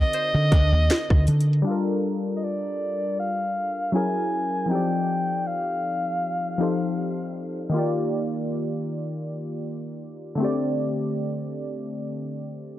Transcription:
0.00 1.22 D3 medium
0.00 1.23 C4 medium
0.00 1.24 D#4 medium
0.00 1.25 F#4 medium
0.00 0.57 A#4 medium
0.00 1.27 A#4 medium
0.00 1.29 D#5 medium
0.13 1.71 C5 medium
0.13 closed hi-hat medium
0.34 0.50 D3 loud
0.52 0.70 D2 medium
0.52 2.00 D4 medium
0.52 kick loud
0.52 closed hi-hat medium
0.72 0.88 D#2 medium
0.90 muted fingered electric bass stroke soft
0.90 snare loud
0.90 closed hi-hat medium
1.10 1.26 D2 medium
1.10 kick loud
1.10 cross-stick medium
1.27 1.62 D3 medium
1.27 closed hi-hat medium
1.27 open hi-hat medium
1.41 closed hi-hat medium
1.53 closed hi-hat medium
1.62 3.88 G3 medium
1.62 3.89 D4 medium
1.67 3.90 F4 medium
1.67 3.91 A4 medium
1.71 3.92 A#4 medium
2.37 2.45 D#5 medium
2.44 3.19 D5 medium
3.20 3.91 F5 loud
3.92 4.69 F#3 medium
3.92 4.69 C#4 medium
3.92 4.70 E4 medium
3.92 4.71 G#4 medium
3.92 4.73 G#5 loud
3.97 4.71 A#4 medium
4.66 6.54 F3 medium
4.66 6.55 C4 medium
4.66 6.56 D#4 medium
4.71 6.57 G4 soft
4.71 6.57 A4 medium
4.71 6.58 D5 medium
4.71 5.49 G5 loud
5.47 7.36 F5 medium
6.58 7.73 F3 medium
6.58 7.73 C4 soft
6.58 7.74 D#4 soft
6.58 7.74 G4 soft
6.58 7.74 A4 soft
6.63 7.75 C5 medium
7.70 10.33 D#3 medium
7.70 10.34 A#3 medium
7.74 10.35 F4 medium
7.74 10.37 G4 medium
7.79 10.38 D5 medium
10.35 12.79 D3 medium
10.35 12.79 A3 medium
10.40 12.79 C4 medium
10.40 12.79 G4 medium
10.44 12.79 D5 medium

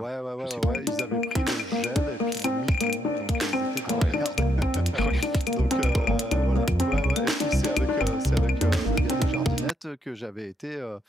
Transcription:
0.51 closed hi-hat medium
0.63 0.69 A#3 medium
0.63 kick loud
0.75 claves medium
0.87 0.97 D4 medium
0.87 closed hi-hat medium
0.99 closed hi-hat medium
0.99 claves medium
1.11 1.17 A#3 medium
1.23 claves soft
1.31 claves soft
1.35 1.47 C4 medium
1.35 kick loud
1.35 closed hi-hat medium
1.39 claves soft
1.48 snare loud
1.48 closed hi-hat medium
1.60 claves medium
1.72 1.77 A#3 medium
1.84 closed hi-hat medium
1.84 claves medium
1.96 2.05 D4 medium
1.96 kick medium
1.96 closed hi-hat medium
2.20 2.26 A#3 medium
2.32 closed hi-hat medium
2.35 closed hi-hat soft
2.37 closed hi-hat soft
2.39 closed hi-hat soft
2.42 2.56 C4 medium
2.42 closed hi-hat soft
2.44 closed hi-hat medium
2.44 claves soft
2.68 kick loud
2.68 claves soft
2.71 claves soft
2.75 claves soft
2.78 2.86 A#3 medium
2.78 closed hi-hat medium
2.78 claves soft
2.81 claves medium
2.84 claves medium
2.87 claves medium
2.90 closed hi-hat medium
2.90 claves medium
3.05 3.14 D4 medium
3.29 3.35 A#3 medium
3.29 kick loud
3.29 closed hi-hat medium
3.35 claves medium
3.41 snare loud
3.41 closed hi-hat medium
3.53 3.65 C4 medium
3.53 claves medium
3.77 closed hi-hat medium
3.77 claves medium
3.89 3.95 A#3 medium
3.89 closed hi-hat medium
4.01 kick loud
4.13 4.23 D4 medium
4.13 claves medium
4.26 closed hi-hat medium
4.38 4.66 C2 medium
4.38 4.44 A#3 medium
4.38 closed hi-hat medium
4.38 claves medium
4.62 4.73 C4 loud
4.62 kick loud
4.62 claves soft
4.74 4.89 F2 loud
4.74 closed hi-hat medium
4.86 closed hi-hat medium
4.98 5.06 G1 medium
4.98 5.04 A#3 medium
4.98 claves soft
5.01 claves soft
5.04 claves soft
5.07 5.18 C2 loud
5.07 claves soft
5.10 claves soft
5.13 claves soft
5.17 claves soft
5.20 5.32 D4 medium
5.20 closed hi-hat medium
5.20 claves soft
5.23 claves medium
5.35 kick loud
5.35 closed hi-hat soft
5.41 closed hi-hat soft
5.47 5.52 A#3 medium
5.47 closed hi-hat soft
5.47 claves soft
5.53 closed hi-hat soft
5.59 5.66 C2 medium
5.71 5.82 C4 loud
5.71 closed hi-hat medium
5.83 5.90 C2 medium
5.83 closed hi-hat medium
5.83 claves soft
5.86 claves soft
5.89 claves soft
5.92 kick loud
5.92 claves soft
5.98 claves soft
6.01 claves soft
6.04 6.15 G1 medium
6.04 6.13 A#3 medium
6.04 claves soft
6.07 claves medium
6.19 closed hi-hat medium
6.31 6.60 C2 loud
6.31 6.41 D4 medium
6.31 closed hi-hat soft
6.31 claves soft
6.55 6.61 A#3 medium
6.68 6.82 F2 medium
6.68 kick loud
6.68 closed hi-hat medium
6.68 claves soft
6.80 6.91 C4 loud
6.80 closed hi-hat medium
6.92 6.99 G1 medium
6.92 claves soft
6.98 claves soft
7.04 7.11 C2 loud
7.04 claves soft
7.10 claves medium
7.16 7.22 A#3 medium
7.16 closed hi-hat medium
7.16 claves soft
7.28 snare loud
7.40 7.50 D4 medium
7.40 closed hi-hat soft
7.52 7.60 C2 medium
7.52 claves soft
7.64 7.75 D4 medium
7.64 closed hi-hat medium
7.77 7.84 C2 medium
7.77 7.86 D4 medium
7.77 closed hi-hat soft
7.77 claves medium
7.89 8.00 D4 loud
8.01 8.08 G1 medium
8.01 8.06 C4 loud
8.01 claves soft
8.07 closed hi-hat medium
8.13 8.19 C4 medium
8.25 8.54 C2 loud
8.25 9.70 C3 medium
8.25 9.70 A#3 medium
8.25 9.70 D4 medium
8.25 9.70 D#4 medium
8.25 closed hi-hat medium
8.37 8.43 A#3 medium
8.37 kick loud
8.49 claves medium
8.61 8.76 F2 medium
8.61 8.71 D4 medium
8.61 closed hi-hat medium
8.73 kick loud
8.73 snare loud
8.73 closed hi-hat medium
8.85 8.93 G1 medium
8.85 8.91 A#3 medium
8.97 9.05 C2 loud
8.97 kick loud
8.97 claves medium
9.10 9.21 C4 loud
9.10 closed hi-hat medium
9.22 kick loud
9.22 closed hi-hat medium
9.34 claves medium
9.46 9.53 C2 medium
9.46 9.52 A#3 medium
9.46 kick loud
9.58 closed hi-hat medium

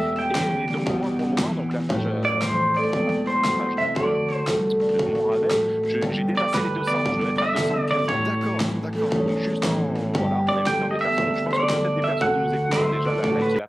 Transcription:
0.00 0.27 E1 medium
0.00 1.90 E2 medium
0.00 1.88 G4 medium
0.00 0.18 E5 medium
0.17 1.69 G5 medium
0.17 snare soft
0.35 0.79 D2 medium
0.35 1.38 E3 medium
0.35 kick medium
0.35 snare loud
0.35 hi-hat pedal medium
0.69 1.91 G3 medium
0.69 snare soft
0.78 snare soft
0.87 1.31 C2 medium
0.87 1.39 B2 medium
0.87 1.90 B3 medium
0.87 kick loud
0.87 snare soft
1.04 snare soft
1.20 snare soft
1.38 1.82 B1 medium
1.38 1.88 E3 medium
1.38 kick medium
1.38 snare loud
1.38 hi-hat pedal medium
1.72 snare soft
1.81 snare soft
1.90 2.77 A1 medium
1.90 2.93 A2 medium
1.90 3.97 E4 medium
1.90 kick loud
1.90 snare soft
2.24 2.41 D5 medium
2.24 snare soft
2.42 3.95 E3 medium
2.42 2.77 C5 medium
2.42 kick medium
2.42 snare loud
2.42 hi-hat pedal medium
2.75 3.95 A3 medium
2.75 3.24 D5 medium
2.75 snare soft
2.85 snare soft
2.93 3.80 E1 medium
2.93 3.97 E2 medium
2.93 3.95 C4 medium
2.93 kick medium
2.93 snare soft
3.10 snare soft
3.27 3.80 C5 medium
3.27 snare soft
3.45 3.78 B2 medium
3.45 kick medium
3.45 snare loud
3.45 hi-hat pedal medium
3.78 3.97 C3 medium
3.78 3.96 E5 medium
3.78 snare soft
3.96 4.40 D2 medium
3.96 6.53 D3 medium
3.96 4.99 F#4 medium
3.96 4.44 D5 medium
3.96 kick loud
3.96 snare soft
4.30 snare soft
4.47 4.92 C2 medium
4.47 5.49 A3 medium
4.47 kick medium
4.47 snare loud
4.47 hi-hat pedal medium
4.81 6.01 D4 medium
4.81 snare soft
4.90 snare soft
4.99 5.43 B1 medium
4.99 6.03 A2 medium
4.99 6.01 F#4 medium
4.99 kick loud
4.99 snare soft
5.16 snare soft
5.33 snare soft
5.51 5.95 A1 medium
5.51 6.00 A3 medium
5.51 kick medium
5.51 snare loud
5.51 hi-hat pedal medium
5.84 snare soft
6.02 6.46 G1 medium
6.02 7.04 G2 medium
6.02 8.07 G4 medium
6.02 kick loud
6.02 snare soft
6.36 6.55 D5 medium
6.36 snare soft
6.54 6.98 D2 medium
6.54 7.56 D3 medium
6.54 6.89 B4 medium
6.54 kick medium
6.54 snare medium
6.54 hi-hat pedal medium
6.87 8.07 B3 medium
6.87 7.38 D5 medium
6.87 snare soft
6.97 snare soft
7.06 7.50 C2 medium
7.06 8.07 G2 medium
7.06 8.07 D4 medium
7.06 kick loud
7.06 snare soft
7.22 snare soft
7.38 7.90 E5 medium
7.38 snare soft
7.57 8.01 B1 medium
7.57 8.09 D3 medium
7.57 kick medium
7.57 snare loud
7.57 hi-hat pedal medium
7.91 8.07 D5 medium
7.91 snare soft
8.00 snare soft
8.08 8.95 A1 medium
8.08 9.12 A2 medium
8.08 10.15 E4 medium
8.08 8.56 C#5 medium
8.08 kick loud
8.08 snare soft
8.42 snare soft
8.60 9.63 E3 medium
8.60 kick medium
8.60 snare loud
8.60 hi-hat pedal medium
8.94 10.13 A3 medium
8.94 snare soft
9.03 snare soft
9.12 9.56 B1 medium
9.12 10.15 E2 medium
9.12 10.14 C#4 medium
9.12 kick loud
9.12 snare soft
9.29 snare soft
9.46 snare soft
9.63 10.07 A1 medium
9.63 10.13 E3 medium
9.63 kick medium
9.63 snare loud
9.63 hi-hat pedal medium
9.97 snare soft
10.15 11.01 G1 medium
10.15 11.18 G2 medium
10.15 12.19 G4 medium
10.15 kick loud
10.15 snare soft
10.48 10.65 D5 medium
10.48 snare soft
10.66 11.70 D3 medium
10.66 10.89 G5 medium
10.66 kick medium
10.66 snare medium
10.66 hi-hat pedal medium
10.91 11.00 D#5 medium
11.00 12.20 B3 medium
11.00 11.48 E5 medium
11.00 snare soft
11.09 snare soft
11.18 12.04 D2 medium
11.18 12.20 G2 medium
11.18 13.07 D4 medium
11.18 kick loud
11.18 snare soft
11.35 snare soft
11.52 12.05 D5 medium
11.52 snare soft
11.69 12.20 D3 medium
11.69 kick medium
11.69 snare loud
11.69 hi-hat pedal medium
12.03 12.21 E5 medium
12.03 snare soft
12.21 13.08 D2 medium
12.21 13.59 D3 medium
12.21 13.24 F#4 medium
12.21 12.69 F#5 medium
12.21 kick loud
12.21 snare soft
12.54 snare soft
12.72 13.59 A3 medium
12.72 12.88 C5 medium
12.72 12.88 E5 medium
12.72 kick medium
12.72 snare loud
12.72 hi-hat pedal medium
12.89 13.05 C5 medium
12.89 13.06 E5 medium
13.06 13.59 D4 medium
13.06 13.21 A4 medium
13.06 13.22 D5 medium
13.06 snare soft
13.15 snare soft
13.23 13.59 A1 medium
13.23 13.59 A2 medium
13.23 13.59 F#4 medium
13.23 13.39 A4 medium
13.23 13.40 D5 medium
13.23 kick loud
13.23 snare soft
13.41 13.56 F#4 medium
13.41 13.56 B4 medium
13.41 snare soft

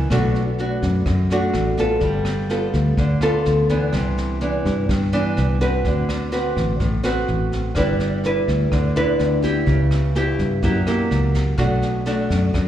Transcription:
0.10 0.79 B1 medium
0.10 1.04 B2 medium
0.10 0.42 A3 medium
0.10 0.42 D4 soft
0.10 0.42 F#4 medium
0.10 kick medium
0.10 cross-stick medium
0.10 snare soft
0.35 snare soft
0.58 1.07 A3 soft
0.58 1.07 D4 soft
0.58 1.07 F#4 medium
0.58 snare soft
0.82 1.05 F#2 medium
0.82 kick soft
0.82 snare soft
1.06 1.51 F#2 medium
1.06 2.00 F#2 soft
1.06 kick soft
1.06 cross-stick medium
1.06 snare soft
1.30 1.75 A3 medium
1.30 1.75 D4 medium
1.30 1.75 F#4 medium
1.30 snare soft
1.54 1.99 A1 medium
1.54 cross-stick soft
1.54 snare soft
1.77 2.47 B3 medium
1.77 2.47 F4 medium
1.77 2.47 A4 medium
1.77 kick soft
1.77 snare soft
2.00 2.69 G1 medium
2.00 2.96 G3 soft
2.00 kick soft
2.00 snare soft
2.25 cross-stick soft
2.25 snare soft
2.49 3.18 B3 soft
2.49 3.18 F4 soft
2.49 3.18 A4 medium
2.49 snare soft
2.73 2.96 D2 medium
2.73 kick soft
2.73 snare soft
2.97 3.42 D2 medium
2.97 3.91 D3 soft
2.97 kick soft
2.97 snare soft
3.21 3.66 B3 medium
3.21 3.66 F4 medium
3.21 3.66 A4 medium
3.21 cross-stick soft
3.21 snare soft
3.45 3.91 D2 medium
3.45 snare soft
3.69 4.38 E3 medium
3.69 4.38 B3 medium
3.69 4.38 D4 medium
3.69 kick soft
3.69 snare soft
3.93 4.61 C2 medium
3.93 4.86 C3 medium
3.93 kick medium
3.93 cross-stick medium
3.93 snare soft
4.17 snare soft
4.41 4.89 E3 soft
4.41 4.89 B3 medium
4.41 4.89 D4 medium
4.41 snare soft
4.65 4.88 G2 medium
4.65 kick soft
4.65 snare soft
4.89 5.34 G2 medium
4.89 5.82 G2 soft
4.89 kick medium
4.89 cross-stick medium
4.89 snare soft
5.13 5.57 E3 medium
5.13 5.57 B3 medium
5.13 5.57 D4 medium
5.13 snare soft
5.37 5.82 C2 medium
5.37 cross-stick soft
5.37 snare soft
5.61 6.29 C4 medium
5.61 6.29 F#4 medium
5.61 6.29 B4 medium
5.61 kick soft
5.61 snare soft
5.85 6.53 D2 medium
5.85 6.78 D3 soft
5.85 kick medium
5.85 snare soft
6.09 cross-stick soft
6.09 snare soft
6.32 6.80 C4 soft
6.32 6.80 F#4 soft
6.32 6.80 B4 soft
6.32 snare soft
6.56 6.79 A1 medium
6.56 kick soft
6.56 snare soft
6.80 7.25 A1 medium
6.80 7.73 A2 soft
6.80 kick medium
6.80 snare soft
7.04 7.72 C4 medium
7.04 7.72 F#4 medium
7.04 7.72 B4 medium
7.04 cross-stick soft
7.04 snare soft
7.28 7.73 A1 medium
7.28 snare soft
7.52 kick soft
7.52 snare soft
7.75 8.44 G1 medium
7.75 8.69 G3 medium
7.75 8.20 D4 medium
7.75 8.21 E4 soft
7.75 8.21 B4 medium
7.75 kick medium
7.75 cross-stick medium
7.75 snare soft
7.99 snare soft
8.24 8.92 D4 soft
8.24 8.93 E4 medium
8.24 8.93 B4 medium
8.24 snare soft
8.48 8.70 D2 medium
8.48 kick soft
8.48 snare soft
8.72 9.16 D2 medium
8.72 9.65 D3 soft
8.72 kick medium
8.72 cross-stick medium
8.72 snare soft
8.96 9.40 D4 medium
8.96 9.40 E4 medium
8.96 9.40 B4 medium
8.96 snare soft
9.19 9.64 D2 medium
9.19 cross-stick soft
9.19 snare soft
9.42 10.11 B3 medium
9.42 10.11 E4 medium
9.42 10.11 G4 medium
9.42 kick soft
9.42 snare soft
9.66 10.35 C#2 medium
9.66 10.60 C#3 medium
9.66 kick medium
9.66 snare soft
9.91 cross-stick medium
9.91 snare soft
10.15 10.61 B3 medium
10.15 10.62 E4 medium
10.15 10.62 G4 medium
10.15 snare soft
10.39 10.61 G2 medium
10.39 kick soft
10.39 snare soft
10.62 11.08 F#2 medium
10.62 11.56 F#3 soft
10.62 10.77 A#3 soft
10.62 10.77 E4 soft
10.62 10.78 G4 medium
10.62 kick medium
10.62 snare soft
10.87 11.55 A#3 medium
10.87 11.55 E4 medium
10.87 11.55 G4 medium
10.87 cross-stick medium
10.87 snare soft
11.11 11.56 C#2 medium
11.11 snare soft
11.34 kick soft
11.34 snare soft
11.58 12.26 B1 medium
11.58 12.51 B2 medium
11.58 12.02 A3 medium
11.58 12.03 D4 medium
11.58 12.03 F#4 medium
11.58 kick medium
11.58 cross-stick medium
11.58 snare soft
11.82 snare soft
12.06 12.54 A3 medium
12.06 12.54 D4 medium
12.06 12.54 F#4 medium
12.06 snare soft
12.30 12.53 F#2 medium
12.30 kick soft
12.30 snare soft
12.54 12.67 F#2 soft
12.54 12.67 F#2 medium
12.54 kick medium
12.54 cross-stick medium
12.54 snare soft

